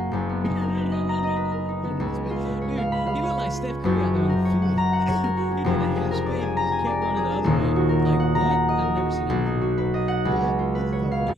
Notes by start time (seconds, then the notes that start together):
Already playing: F#1 F#2 A#3 C#4 F#4 A#4 C#5 F#5
0.11 F#1 F#2
0.29 B3
0.45 D#4
0.61 A#4
0.77 B4
0.92 D#5
1.09 A#5
1.24 D#5
1.36 B4
1.52 A#4
1.69 D#4
1.84 B3
2.00 C#2
2.16 C#4
2.30 F4
2.45 B4
2.61 C#5
2.77 F5
2.92 B5
3.06 F5
3.24 C#5
3.38 B4
3.54 F4
3.68 C#4
3.84 F#1 F#2
4.01 C#4
4.15 F#4
4.29 A#4
4.45 C#5
4.62 F#5
4.78 A#5
4.93 F#5
5.08 C#5
5.24 A#4
5.37 F#4
5.51 C#4
5.64 F1 F2
5.80 D4
5.95 G#4
6.11 A#4
6.26 D5
6.41 G#5
6.57 A#5
6.72 G#5
6.87 D5
7.02 A#4
7.17 G#4
7.31 D4
7.44 D#1 D#2
7.61 D#4
7.76 F#4
7.89 A#4
8.06 D#5
8.20 F#5
8.35 A#5
8.51 F#5
8.69 D#5
8.82 A#4
8.97 F#4
9.13 D#4
9.30 B1
9.46 D#4
9.61 F#4
9.78 B4
9.94 D#5
10.08 F#5
10.25 C#2
10.43 C#4
10.59 F4
10.75 B4
10.92 C#5
11.11 F5
11.28 F#1 F#2